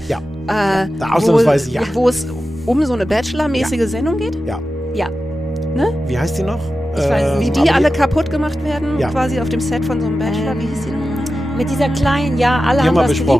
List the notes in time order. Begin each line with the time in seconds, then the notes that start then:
Already playing: D#2 B2 D#3 A3 C#4 D#5
2.14 D#2 A#2 D#3
3.37 D#3
5.92 G#3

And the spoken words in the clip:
ja, Äh, Da ausnahmsweise wo, ja. Wo es um so eine Bachelor-mäßige Sendung geht. ja. Ja, Wie heißt die noch? Ich weiß Wie nicht. die aber alle kaputt gemacht werden, Ja. quasi auf dem Set von so einem Bachelor. Wie hieß die nochmal? mit dieser kleinen, ja, alle Die haben haben das besprochen.